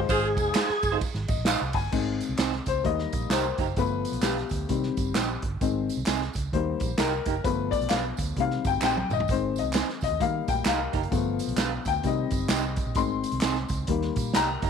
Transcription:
Already playing: G#2 D#4 F4 G#4 C5
0.09 G#1 F4 G#4 C5, kick, ride, tambourine
0.37 F1, kick, ride, tambourine
0.54 G#3 D#4 F4 C5, snare, clap, ride, tambourine
0.69 muted fingered electric bass stroke, snare
0.83 G1, kick, ride, tambourine
0.92 G#3 D#4 F4 C5
1.01 kick, ride, tambourine
1.14 G#1, snare
1.28 G#1 D#5, kick, ride, tambourine
1.37 A#1
1.45 G#3 D#4 F4 C5 F5, snare, clap, ride, tambourine
1.61 C2
1.73 G1 G#5, kick, open hi-hat, ride, tambourine
1.91 G#1 D#3 G#3 C4, kick, crash, tambourine
2.20 closed hi-hat, tambourine
2.29 C2
2.37 C2 C4 D#4 G#4 C5, snare, clap, closed hi-hat, tambourine
2.52 snare
2.66 C#2 C5, kick, closed hi-hat, tambourine
2.82 D#2 D#3 G3 A#3 D#5, kick, closed hi-hat
2.99 snare
3.13 A#1, kick, closed hi-hat, tambourine
3.30 C2 A#3 D#4 G4 A#4 C5, snare, clap, closed hi-hat, tambourine
3.58 F#1 A#3 D#4 G4 A#4, kick, closed hi-hat, tambourine
3.76 G1 F3 A3 B3 B4, kick, closed hi-hat, tambourine
4.05 closed hi-hat, tambourine
4.12 B1, closed hi-hat
4.21 B1 G3 D4 F4 G4 B4, snare, clap, closed hi-hat, tambourine
4.37 snare
4.49 D2, kick, closed hi-hat, tambourine
4.68 C3 D#3 G3 C4, kick, closed hi-hat, tambourine
4.83 snare
4.97 G1, kick, closed hi-hat, tambourine
5.15 A#1 C4 D#4 G4 C5, snare, clap, closed hi-hat, tambourine
5.42 G1, kick, closed hi-hat
5.61 G#1 D#3 G#3 C4, kick, closed hi-hat, tambourine
5.89 closed hi-hat, tambourine
5.97 C2
6.06 C2 C4 D#4 G#4 C5, snare, clap, closed hi-hat, tambourine
6.21 snare
6.33 C#2, kick, closed hi-hat, tambourine
6.53 D#2 D#3 G3 A#3 C5, kick, closed hi-hat
6.80 A#1, kick, closed hi-hat, tambourine
6.98 C2 A#3 D#4 G4 A#4, snare, clap, closed hi-hat, tambourine
7.26 F#1 A#3 D#4 G4 A#4, kick, closed hi-hat, tambourine
7.44 G1 F3 A3 B3 B4, kick, closed hi-hat, tambourine
7.71 D5, kick, closed hi-hat, tambourine
7.81 B1, closed hi-hat
7.89 B1 G3 D4 F4 B4 F5, snare, clap, closed hi-hat, tambourine
8.17 D2, kick, closed hi-hat, tambourine
8.37 C3 D#3 G3 C4 F5, kick, closed hi-hat
8.50 snare
8.64 G1 G5, kick, closed hi-hat, tambourine
8.82 A#1 C4 D#4 G4 C5 G5, snare, clap, tambourine
8.97 high tom
9.09 G1 D#5, mid tom, tambourine
9.20 floor tom
9.28 G#1 D#3 G#3 C4 C5, kick, closed hi-hat, tambourine
9.56 D#5, closed hi-hat, tambourine
9.63 C2
9.73 C4 D#4 G#4 C5, snare, clap, closed hi-hat, tambourine
9.89 snare
10.01 C2 D#5, kick, closed hi-hat, tambourine
10.09 D#2
10.20 D#3 G3 A#3 F5, kick, closed hi-hat, tambourine
10.48 A#1 G5, kick, closed hi-hat, tambourine
10.65 C2 A#3 D#4 G4 A#4 F5, snare, clap, closed hi-hat, tambourine
10.93 F#1 A#3 D#4 G4 A#4, kick, closed hi-hat, tambourine
11.03 closed hi-hat
11.11 G1 F3 A3 B3, kick, closed hi-hat, tambourine
11.39 closed hi-hat, tambourine
11.47 B1, closed hi-hat
11.57 G3 D4 F4 B4, snare, clap, closed hi-hat, tambourine
11.85 D2 G5, kick, closed hi-hat, tambourine
12.03 C3 D#3 G3 C4 D#5, kick, closed hi-hat, tambourine
12.31 G1, kick, closed hi-hat, tambourine
12.49 C2 C4 D#4 G4 C5, snare, clap, closed hi-hat, tambourine
12.76 kick, closed hi-hat, tambourine
12.86 A#1
12.95 G#1 D#3 G#3 C4 C6, kick, closed hi-hat, tambourine
13.24 closed hi-hat, tambourine
13.32 C2, closed hi-hat
13.41 C2 C4 D#4 G#4 C5, snare, clap, closed hi-hat, tambourine
13.55 snare
13.69 C#2, kick, closed hi-hat, tambourine
13.87 D#2 D#3 G3 A#3, kick, closed hi-hat
14.01 snare
14.16 A#1, kick, closed hi-hat, tambourine
14.34 C2 A#3 D#4 G4 A#4 A#5, snare, clap, closed hi-hat, tambourine
14.62 F#1 A#3 D#4 G4 A#4, kick, closed hi-hat, tambourine

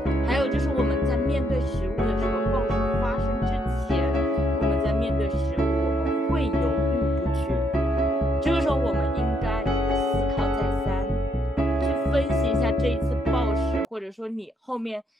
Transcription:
Already playing: D#4 B4
0.05 C#2 G#3 C#4 E4 C#5
0.30 G#3 C#4 E4 C#5
0.54 C#2
0.78 C#2 G#3 C#4 E4 C#5
1.02 C#2
1.26 C#2
1.50 C#2
1.74 E1
1.98 F#1 A3 F#4 G#4 C#5
2.21 A3 F#4 G#4 C#5
2.46 F#1
2.69 F#1 A3 F#4 G#4 C#5
2.93 F#1
3.18 F#1
3.42 F#1 F#5
3.66 B1
3.89 C#2 C#4 E4 G#4 E5
4.14 C#4 E4 G#4 E5
4.38 C#2
4.61 C#2 C#4 E4 G#4 E5
4.85 C#2
5.09 C#2
5.33 C#2
5.57 C#2 C#4 E4 A4 E5
6.05 C#4 E4 A4 E5
6.29 C#2
6.53 C#2 C#4 E4 A4 E5
6.78 C#2
7.01 C#2
7.25 C#2 C#5 A5
7.49 B1 E4 C#5
7.74 C#2 C#4 E4 G#4 E5
7.97 C#4 E4 G#4 E5
8.21 C#2
8.45 C#2 C#4 E4 G#4 E5
8.69 C#2
8.93 C#2 B4 G#5
9.17 C#2 F#5
9.41 E1 G#4 E5
9.65 F#1 C#4 G#4 A4 F#5
9.89 C#4 G#4 A4 F#5
10.13 F#1
10.37 F#1 C#4 G#4 A4 F#5
10.61 F#1
10.86 F#1
11.09 F#1
11.33 B1
11.57 C#2 C#4 E4 G#4 E5
11.81 C#4 E4 G#4 E5
12.06 C#2
12.29 C#2 C#4 E4 G#4 E5
12.54 C#2
12.78 C#2
13.02 C#2
13.25 C#2 C#4 E4 A4 E5
13.73 C#4 E4 A4 E5

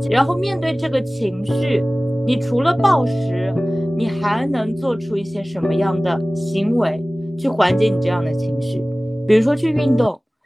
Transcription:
Already playing: B2 B3 D4 A4 C#5
1.49 B2 B3 D4 A4 C#5
2.78 B2 B3 D4 A4 E5
3.55 E3 B3 F#4 G4 D5
5.62 E3 B3 F#4 G4 D5
7.69 B2 B3 D4 A4 C#5
9.76 B2 B3 D4 A4 D5

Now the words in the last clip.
然后面对这个情绪，你除了暴食，你还能做出一些什么样的行为去缓解你这样的情绪？比如说去运动，